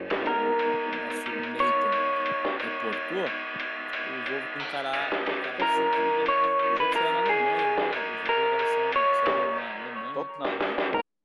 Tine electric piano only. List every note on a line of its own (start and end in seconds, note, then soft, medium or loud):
0.00 0.28 F#3 medium
0.00 0.28 C#4 medium
0.00 0.28 E4 medium
0.00 0.28 C#5 medium
0.23 5.54 G#3 medium
0.23 5.55 D#4 medium
0.23 5.56 A#4 medium
0.29 5.57 B3 medium
5.58 10.88 F#3 medium
5.58 10.89 C#4 medium
5.58 10.90 E4 medium
5.63 10.91 A#4 medium
10.92 11.02 G#3 medium
10.92 11.02 D#4 medium
10.92 11.02 A#4 medium
10.97 11.02 B3 medium